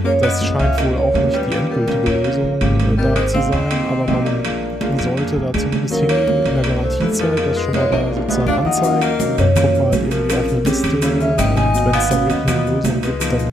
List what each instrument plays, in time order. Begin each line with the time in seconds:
Already playing: upright bass F#2
0.04 grand piano A#3 C#4 F4 G#4, tenor saxophone A#3, vibraphone C#5, high conga
0.23 tenor saxophone B3, vibraphone D#5, high conga, high timbale, claves
0.41 grand piano A#3 C#4 F4 G#4, high conga
0.56 upright bass C#2, tenor saxophone B3, vibraphone E5, high timbale
0.60 tenor saxophone C#4, vibraphone F5, high conga
0.78 tenor saxophone A#3, grand piano A#3 C#4 F4 G#4, vibraphone D#5, high conga, high timbale, claves
0.96 tenor saxophone A#3, vibraphone C#5, high conga
1.14 upright bass D#2, grand piano A#3 C#4 F4 G#4, high conga, high timbale, low timbale
1.33 tenor saxophone G3, vibraphone B4, high conga, high timbale
1.51 grand piano A#3 C#4 F4 G4, high conga, high timbale, claves
1.69 tenor saxophone G3, vibraphone A#4, high conga
1.87 grand piano A#3 C#4 F4 A#4, high conga, high timbale
2.06 upright bass D#2, tenor saxophone A#3, vibraphone C#5, high conga, high timbale, claves
2.24 grand piano A#3 C#4 F4 A#4, high conga, high timbale
2.42 upright bass A#1, high conga
2.61 upright bass G#1, grand piano A#3 C#4 F4 G4, high conga, high timbale, claves
2.80 high conga, high timbale
2.97 tenor saxophone G3, grand piano A#3 C4 D#4 G4, vibraphone A#4, high conga
3.16 tenor saxophone G#3, vibraphone C5, high conga, high timbale, claves
3.34 grand piano A#3 C4 D#4 F4, tenor saxophone C4, vibraphone F5, high conga
3.52 upright bass D#2, tenor saxophone C4, vibraphone D#5, high conga, high timbale
3.70 grand piano A#3 C4 D#4 G4, high conga, high timbale, claves
3.90 high conga
4.07 upright bass A#1, grand piano A#3 C4 D#4 G4, high conga, high timbale, low timbale
4.25 tenor saxophone A#3, vibraphone D5, high conga, high timbale
4.43 grand piano G#3 A#3 D4 F4, high conga, high timbale, claves
4.63 high conga
4.80 grand piano G#3 A#3 D4 F4, high conga, high timbale
4.99 upright bass F2, high conga, high timbale, claves
5.17 grand piano G#3 A#3 D4 G#4, high conga, high timbale
5.36 upright bass F2, high conga
5.54 upright bass D#2, grand piano G#3 A#3 D4 G#4, high conga, high timbale, claves
5.72 high conga, high timbale
5.90 grand piano F#3 A#3 C#4 F4, tenor saxophone F#3, vibraphone A#4, high conga
6.09 tenor saxophone A#3, vibraphone C#5, high conga, high timbale, claves
6.26 grand piano F#3 A#3 C#4 F4, high conga
6.45 upright bass C2, tenor saxophone A#3, vibraphone D5, high conga, high timbale
6.63 grand piano G3 A#3 D4 E4, high conga, high timbale, claves
6.82 tenor saxophone A3, vibraphone C5, high conga
7.00 upright bass F2, tenor saxophone E3, grand piano G3 A#3 D4 E4, vibraphone A4, high conga, high timbale
7.18 tenor saxophone F3, vibraphone A#4, high conga, high timbale
7.37 grand piano G#3 B3 D#4 F4, high conga, high timbale, claves
7.55 tenor saxophone G#3, vibraphone B4, high conga
7.73 grand piano G#3 B3 D#4 F4, tenor saxophone G#3, vibraphone C#5, high conga, high timbale
7.92 upright bass A#1, tenor saxophone A#3, vibraphone D5, high timbale, claves
8.10 grand piano G#3 A#3 D4 F4, high conga
8.17 high timbale
8.29 tenor saxophone B3, vibraphone D#5, high conga, low timbale
8.40 low timbale
8.46 upright bass D#2, grand piano G#3 A#3 D4 F4, tenor saxophone D4, vibraphone F5, high conga, claves
8.53 low timbale
8.65 tenor saxophone D#4, vibraphone F#5, low conga
8.77 low timbale
8.82 grand piano F#3 A#3 C#4 F4, high conga, maracas
9.02 tenor saxophone A#3, vibraphone D#5, high conga, high timbale, claves, maracas
9.19 grand piano F#3 A#3 C#4 D#4, high conga, maracas
9.38 upright bass F#2, tenor saxophone A#3, vibraphone C#5, high conga, high timbale, maracas
9.55 grand piano F#3 A#3 C#4 F4, tenor saxophone A#3, vibraphone C#5, high conga, low conga, high timbale, claves, maracas
9.74 high conga, maracas
9.92 upright bass A#1, grand piano F#3 A#3 C#4 G#4, high conga, high timbale, maracas
10.11 tenor saxophone F3, vibraphone A#4, high conga, high timbale, maracas
10.29 grand piano G#3 C4 C#4 F4, high conga, high timbale, claves, maracas
10.47 high conga, maracas
10.65 grand piano G#3 C4 C#4 G4, high conga, high timbale, maracas
10.83 upright bass D#2, high conga, high timbale, claves, maracas
11.01 grand piano G3 A#3 C#4 E4, high conga, high timbale, maracas
11.20 tenor saxophone C#4, vibraphone E5, high conga, maracas
11.38 upright bass G#1, grand piano G3 A#3 C#4 E4, tenor saxophone D#4, vibraphone G5, high conga, high timbale, claves, maracas
11.56 tenor saxophone D#4, vibraphone G#5, high conga, high timbale, maracas
11.74 grand piano F#3 A#3 B3 D#4, high conga, maracas
11.93 tenor saxophone B3, vibraphone F5, high conga, high timbale, claves, maracas
12.10 grand piano F#3 A#3 B3 C#4, high conga, maracas
12.29 upright bass D#2, tenor saxophone B3, vibraphone D#5, high conga, high timbale, maracas
12.47 grand piano F#3 A#3 B3 F4, tenor saxophone B3, vibraphone D#5, high conga, low conga, high timbale, claves, maracas
12.66 high conga, maracas
12.83 upright bass C#2, grand piano F#3 A#3 B3 D#4, high conga, high timbale, low timbale, maracas
13.03 tenor saxophone G#3, vibraphone B4, high timbale, maracas
13.20 grand piano F3 A#3 B3 D#4, high conga, high timbale, claves, maracas
13.39 high conga, maracas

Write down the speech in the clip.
Das scheint wohl auch nicht die endgültige Lösung äh, da zu sein, aber man sollte da zumindest hingehen in der Garantiezeit, das schon mal da sozusagen anzeigen und dann kommt man halt irgendwie auf eine Liste und wenn es dann wirklich eine Lösung gibt, dann